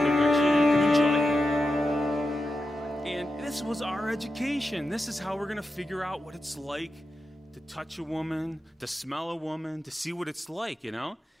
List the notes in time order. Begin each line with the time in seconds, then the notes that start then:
Already playing: D2 C#3 D3 D4
0.20 D3
0.75 D3
1.28 D2